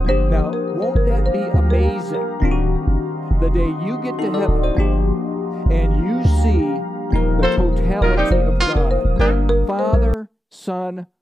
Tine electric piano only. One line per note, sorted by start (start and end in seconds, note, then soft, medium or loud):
0.05 2.37 F3 medium
0.05 2.38 A#3 medium
0.05 2.39 D4 medium
0.10 2.40 G4 medium
2.40 4.73 D#3 medium
2.40 4.73 C4 medium
2.40 3.87 D4 medium
2.45 2.50 F4 medium
2.51 3.91 F#4 medium
4.19 4.34 D#4 medium
4.19 4.33 A4 medium
4.34 4.62 A4 medium
4.34 4.62 D5 medium
4.63 4.92 F#4 medium
4.63 4.91 C5 medium
4.75 7.08 F3 medium
4.75 7.08 A#3 medium
4.75 7.09 D4 medium
4.80 7.10 G4 medium
7.11 7.19 E3 medium
7.11 9.15 A#3 medium
7.11 9.15 D#4 medium
7.16 9.17 F3 medium
7.16 9.16 A#4 medium
9.16 10.14 G3 medium
9.16 10.14 A#3 medium
9.16 10.14 D4 medium
9.21 10.14 A#4 medium